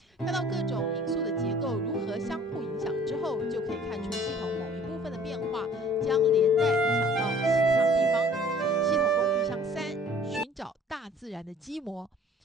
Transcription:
0.19 0.78 C3 soft
0.19 1.06 E4 soft
0.49 2.22 G3 soft
0.77 1.90 E3 soft
1.07 1.91 E4 soft
1.36 1.64 A#2 soft
1.64 1.94 A2 soft
1.93 3.64 G2 soft
1.93 2.80 G4 soft
2.23 3.38 A#3 soft
2.52 3.09 D3 soft
2.81 3.65 G4 soft
3.10 3.68 D3 soft
3.40 3.65 A#3 soft
3.68 5.39 F2 medium
3.68 4.56 F4 soft
3.96 4.12 G3 soft
4.12 5.12 A3 soft
4.27 4.82 F3 soft
4.56 5.39 F4 soft
4.84 5.38 F3 soft
5.14 5.39 A3 soft
5.42 7.16 D2 medium
5.42 6.28 F4 soft
5.72 7.13 A3 soft
6.00 7.16 D3 soft
6.30 7.13 F4 soft
6.57 6.87 A2 soft
6.57 7.17 F5 medium
6.87 7.16 A#2 soft
7.15 7.74 C3 medium
7.15 7.73 E3 soft
7.15 8.61 G3 soft
7.15 8.02 C4 soft
7.15 7.45 E4 soft
7.15 7.45 G5 medium
7.43 8.87 E4 soft
7.43 8.27 E5 medium
7.75 8.87 E3 soft
8.03 8.86 C4 soft
8.31 8.86 G2 soft
8.31 8.61 C5 medium
8.59 10.43 G3 soft
8.59 9.43 D5 medium
8.90 10.33 G2 medium
8.90 9.76 D4 soft
9.20 10.43 G4 soft
9.48 10.43 D3 soft
9.77 10.43 D4 soft
10.06 10.35 A2 soft
10.34 10.43 G2 soft
10.34 10.43 A5 medium

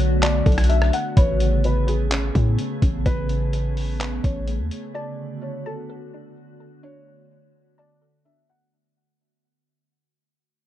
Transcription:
0.00 0.42 B1 loud
0.00 1.13 D3 medium
0.00 1.13 A3 medium
0.00 1.13 B3 medium
0.00 0.69 D4 loud
0.00 1.13 F#4 medium
0.00 0.45 A4 medium
0.00 0.18 C#5 loud
0.22 0.67 D5 loud
0.22 1.17 A5 loud
0.22 clap loud
0.22 closed hi-hat medium
0.46 0.91 B1 loud
0.46 1.17 A4 medium
0.46 kick medium
0.46 closed hi-hat soft
0.52 closed hi-hat medium
0.58 cross-stick loud
0.58 closed hi-hat medium
0.64 closed hi-hat medium
0.69 1.17 D4 medium
0.69 0.92 E5 medium
0.69 closed hi-hat medium
0.82 cross-stick medium
0.93 1.16 F#5 medium
0.93 closed hi-hat medium
1.17 2.31 A1 loud
1.17 4.91 C#3 medium
1.17 8.69 A3 medium
1.17 8.69 B3 medium
1.17 4.91 G#4 medium
1.17 1.86 B4 loud
1.17 1.61 C#5 loud
1.17 kick loud
1.17 closed hi-hat medium
1.40 closed hi-hat medium
1.64 1.87 B4 medium
1.64 closed hi-hat medium
1.87 2.55 G#4 medium
1.87 3.29 B4 medium
1.87 closed hi-hat medium
2.11 2.81 C#4 medium
2.11 clap loud
2.11 closed hi-hat medium
2.35 2.58 A2 loud
2.35 3.05 B3 medium
2.35 kick medium
2.35 closed hi-hat medium
2.59 closed hi-hat medium
2.82 3.05 A1 loud
2.82 4.22 C#4 medium
2.82 kick medium
2.82 closed hi-hat medium
3.06 4.20 A1 loud
3.06 4.46 B3 loud
3.06 4.20 B4 loud
3.06 kick loud
3.06 closed hi-hat medium
3.29 closed hi-hat medium
3.53 closed hi-hat medium
3.77 open hi-hat medium
4.00 4.95 B4 loud
4.00 clap loud
4.00 closed hi-hat medium
4.23 4.61 A1 loud
4.23 4.95 C#4 medium
4.23 4.47 C#5 medium
4.23 kick medium
4.23 closed hi-hat medium
4.47 4.95 B3 medium
4.47 closed hi-hat medium
4.59 4.71 E2 medium
4.71 closed hi-hat medium
4.94 8.69 D3 medium
4.94 8.69 F#4 medium
4.94 5.39 D5 medium
4.94 5.65 A5 loud
5.42 5.64 C#5 medium
5.66 6.33 A4 medium
5.66 7.08 A5 loud
5.90 6.59 A4 loud
6.14 6.82 D4 medium
6.60 8.00 A4 medium
6.83 8.25 D4 loud
6.83 7.74 C#5 loud
7.78 8.23 D5 medium
7.78 8.73 A5 loud
8.02 8.73 A4 medium
8.25 8.73 D4 medium
8.25 8.48 E5 medium
8.49 8.72 F#5 medium

